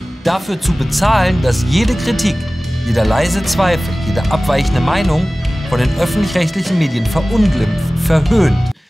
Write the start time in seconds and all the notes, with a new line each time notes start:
0.25 snare, ride
0.64 D1 D2 D3, kick, ride
1.04 B0 B1 B2, kick, ride
1.44 ride
1.84 E1 E2 E3, kick, ride
1.88 D5
2.24 E1 E2, ride
2.48 D5
2.64 E1 E2, ride
3.04 A#1 A#2 A#3 E5, kick, ride
3.44 E1 E2 E3 E5, snare, ride
3.85 ride
4.24 G1 G2 G3 F#5, kick, ride
4.64 E1 E2 E3, kick, ride
5.04 E1 E2 E5, kick, ride
5.45 D1 D2 D3, kick, ride
5.66 D5
5.85 E1 E2 E3, kick, ride
6.23 E5, ride
6.64 E5, snare, ride
7.05 G1 G2 G3, kick, ride
7.45 E1 E2 E3 D5, kick, ride
7.85 high tom
8.06 kick
8.26 B0 B1 B2 F#5, kick, ride
8.66 B0 B1, ride